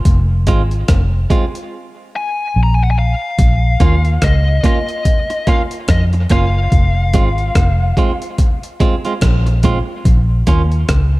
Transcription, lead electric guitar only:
2.16 2.60 G#5 loud
2.63 2.73 A#5 medium
2.74 2.83 G#5 medium
2.84 2.90 F#5 medium
2.91 2.98 G#5 medium
2.99 4.27 F5 medium
4.24 4.65 D#5 medium
4.66 5.49 D#5 medium
5.49 5.60 F5 loud
5.91 6.02 D#5 medium
6.32 7.94 F5 medium

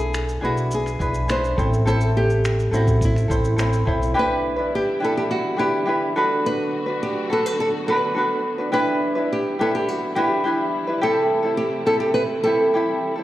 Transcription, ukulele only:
0.00 0.41 D4 medium
0.00 0.42 E4 medium
0.00 0.40 G#4 medium
0.00 0.42 B4 medium
0.41 0.99 D4 medium
0.41 1.01 E4 medium
0.41 0.98 G#4 medium
0.41 1.00 B4 medium
0.99 1.28 D4 medium
0.99 1.29 E4 medium
0.99 1.27 G#4 medium
0.99 1.30 B4 medium
1.28 1.58 D4 medium
1.28 1.58 E4 medium
1.28 1.57 G#4 medium
1.28 1.56 B4 medium
1.57 1.85 C4 medium
1.57 1.86 E4 medium
1.57 1.84 A4 medium
1.57 1.87 C5 medium
1.85 2.71 C4 medium
1.85 2.73 E4 medium
1.85 2.70 A4 medium
1.85 2.73 C5 medium
2.71 3.28 C4 medium
2.71 3.30 E4 medium
2.71 3.27 A4 medium
2.71 3.30 C5 medium
3.28 3.56 C4 medium
3.28 3.57 E4 medium
3.28 3.55 A4 medium
3.28 3.58 C5 medium
3.56 3.85 C4 medium
3.56 3.86 E4 medium
3.56 3.84 A4 medium
3.56 3.87 C5 medium
3.85 4.15 C4 medium
3.85 4.14 E4 medium
3.85 4.15 A4 medium
3.85 4.14 C5 medium
4.14 4.58 D4 medium
4.14 4.57 E4 medium
4.14 4.58 G4 medium
4.14 4.55 B4 medium
4.56 4.99 D4 medium
4.56 5.01 E4 medium
4.56 5.00 B4 medium
5.00 5.58 D4 medium
5.00 5.57 E4 medium
5.00 5.55 G4 medium
5.00 5.59 B4 medium
5.57 5.85 D4 medium
5.57 5.86 E4 medium
5.57 5.84 G4 medium
5.57 5.87 B4 medium
5.86 6.15 D4 medium
5.86 6.16 E4 medium
5.86 6.15 G4 medium
5.86 6.15 B4 medium
6.16 6.89 D4 medium
6.16 6.87 F#4 medium
6.16 6.86 A4 medium
6.16 6.86 B4 medium
6.86 7.30 D4 medium
6.86 7.31 F#4 medium
6.86 7.30 B4 medium
7.30 7.88 D4 medium
7.30 7.88 F#4 medium
7.30 7.85 A4 medium
7.30 7.86 B4 medium
7.87 8.15 D4 medium
7.87 8.15 F#4 medium
7.87 8.13 A4 medium
7.87 8.17 B4 medium
8.15 8.59 D4 medium
8.15 8.58 F#4 medium
8.15 8.58 A4 medium
8.15 8.57 B4 medium
8.58 8.71 D4 soft
8.58 8.72 F#4 medium
8.58 8.72 B4 medium
8.72 9.16 D4 medium
8.72 9.15 E4 medium
8.72 9.15 G4 medium
8.72 9.14 B4 medium
9.15 9.59 D4 soft
9.15 9.59 E4 medium
9.15 9.58 B4 medium
9.59 10.15 D4 medium
9.59 10.17 E4 medium
9.59 10.15 G4 medium
9.59 10.17 B4 medium
10.15 10.44 D4 medium
10.15 10.45 E4 medium
10.15 10.43 G4 medium
10.15 10.46 B4 medium
10.44 10.88 D4 medium
10.44 10.88 E4 medium
10.44 10.87 G4 medium
10.44 10.86 B4 medium
10.87 11.02 D4 soft
10.87 11.02 E4 medium
10.87 11.02 B4 medium
11.01 11.44 C4 medium
11.01 11.43 E4 medium
11.01 11.44 G4 medium
11.01 11.41 A4 medium
11.43 11.86 C4 soft
11.43 11.87 E4 soft
11.43 11.86 A4 medium
11.86 12.44 C4 medium
11.86 12.46 E4 medium
11.86 12.44 G4 medium
11.86 12.45 A4 medium
12.45 12.73 C4 medium
12.45 12.74 E4 medium
12.45 12.73 G4 medium
12.45 12.74 A4 medium
12.74 13.17 C4 medium
12.74 13.16 E4 medium
12.74 13.16 G4 medium
12.74 13.14 A4 medium
13.16 13.23 C4 soft
13.16 13.23 E4 soft
13.16 13.23 A4 medium

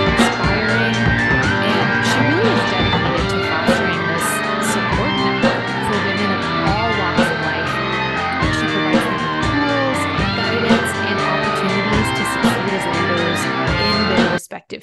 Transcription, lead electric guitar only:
0.00 0.20 D5 medium
0.20 0.70 F5 medium
0.69 1.18 G5 loud
1.18 1.42 A5 loud
1.42 2.87 G5 medium
2.42 3.12 D5 medium
3.14 3.66 F5 medium
3.65 4.17 G5 medium
4.14 4.64 D#5 medium
4.64 4.91 D5 medium
4.89 5.38 C5 medium
5.39 5.78 A#4 medium
5.78 5.92 A4 medium
5.89 6.64 D5 medium
6.64 7.17 F5 medium
7.15 7.67 G5 medium
7.65 8.37 D#5 medium
8.40 9.08 D5 medium
9.08 9.37 C5 medium
9.41 10.15 D5 medium
10.15 10.68 F5 medium
10.65 11.18 G5 medium
11.15 11.66 D#5 medium
11.66 11.92 D5 medium
11.89 12.39 C5 medium
12.40 12.92 A#4 medium
12.92 13.66 D5 medium
13.67 14.18 F5 medium
14.15 14.38 G5 medium

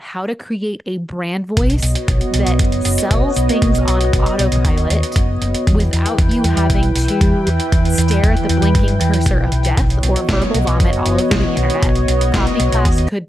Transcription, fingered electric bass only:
1.57 1.79 B1 medium
1.83 1.94 B1 medium
2.08 2.19 B1 medium
2.34 2.45 B1 medium
2.47 2.58 B1 medium
2.85 2.96 F#1 medium
3.11 3.22 B1 medium
3.36 3.48 B1 medium
3.62 3.85 B1 medium
3.88 4.10 B1 medium
4.13 4.25 B1 medium
4.39 4.50 B1 medium
4.52 4.63 B1 medium
4.65 4.87 D#2 medium
4.90 5.01 D#2 medium
5.16 5.38 F#1 medium
5.42 5.53 F#1 medium
5.67 5.90 E2 medium
5.93 6.04 E2 medium
6.19 6.30 E2 loud
6.44 6.55 E2 medium
6.57 6.68 E2 medium
6.70 6.92 B1 loud
6.95 7.07 B1 medium
7.21 7.32 E2 medium
7.47 7.58 E2 medium
7.72 7.95 E2 medium
7.98 8.20 E2 medium
8.24 8.35 E2 loud
8.49 8.60 E2 medium
8.62 8.73 E2 medium
8.75 8.97 G2 medium
9.01 9.23 E2 medium
9.26 9.49 B1 medium
9.52 9.74 B1 medium
9.77 10.00 B1 medium
10.03 10.14 B1 medium
10.29 10.40 B1 medium
10.54 10.66 B1 medium
10.67 10.78 B1 medium
10.80 11.02 F#1 loud
11.06 11.17 F#1 medium
11.31 11.43 B1 medium
11.57 11.68 B1 medium
11.83 12.05 B1 medium
12.08 12.31 B1 medium
12.60 12.71 B1 medium
12.72 12.84 B1 loud
12.85 13.08 D#2 medium

